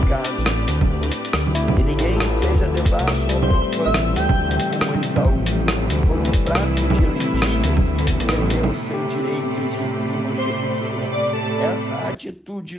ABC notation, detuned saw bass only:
X:1
M:4/4
L:1/16
Q:"Swing 16ths" 1/4=138
K:Am
V:1 name="Detuned saw bass" clef=bass
C,, z2 A,,,3 D,,4 z2 D,,4 | A,,,6 D,,4 z C,,4- C,,- | C,, z2 A,,,3 D,,4 z6 | A,,,6 D,,4 z C,,4- C,,- |
C,, z2 A,,,3 D,,4- D,, A,,,4- A,,, | z16 | z16 |]